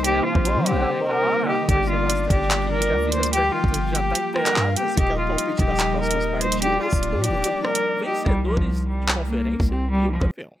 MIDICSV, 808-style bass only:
0, 0, Header, 1, 2, 480
1, 0, Start_track
1, 0, Key_signature, -3, "minor"
1, 0, Tempo, 410959
1, 51, Time_signature, 4, 2, 24, 8
1, 12043, End_track
2, 0, Start_track
2, 0, Title_t, "808-style bass"
2, 0, Program_c, 0, 38
2, 0, Note_on_c, 0, 36, 105
2, 244, Note_off_c, 0, 36, 0
2, 411, Note_on_c, 0, 34, 108
2, 651, Note_on_c, 0, 55, 98
2, 668, Note_off_c, 0, 34, 0
2, 831, Note_on_c, 0, 34, 105
2, 849, Note_off_c, 0, 55, 0
2, 1002, Note_off_c, 0, 34, 0
2, 1971, Note_on_c, 0, 31, 113
2, 2662, Note_off_c, 0, 31, 0
2, 2689, Note_on_c, 0, 31, 108
2, 3410, Note_on_c, 0, 38, 100
2, 3427, Note_off_c, 0, 31, 0
2, 4094, Note_off_c, 0, 38, 0
2, 4250, Note_on_c, 0, 31, 102
2, 4827, Note_off_c, 0, 31, 0
2, 5332, Note_on_c, 0, 43, 109
2, 5562, Note_off_c, 0, 43, 0
2, 5811, Note_on_c, 0, 27, 112
2, 6272, Note_off_c, 0, 27, 0
2, 6530, Note_on_c, 0, 27, 109
2, 7924, Note_off_c, 0, 27, 0
2, 8091, Note_on_c, 0, 26, 106
2, 8331, Note_on_c, 0, 46, 101
2, 8349, Note_off_c, 0, 26, 0
2, 8509, Note_on_c, 0, 26, 104
2, 8527, Note_off_c, 0, 46, 0
2, 8681, Note_off_c, 0, 26, 0
2, 9650, Note_on_c, 0, 36, 113
2, 9996, Note_off_c, 0, 36, 0
2, 10011, Note_on_c, 0, 36, 103
2, 11164, Note_off_c, 0, 36, 0
2, 11212, Note_on_c, 0, 36, 98
2, 11903, Note_off_c, 0, 36, 0
2, 11931, Note_on_c, 0, 36, 101
2, 12043, Note_off_c, 0, 36, 0
2, 12043, End_track
0, 0, End_of_file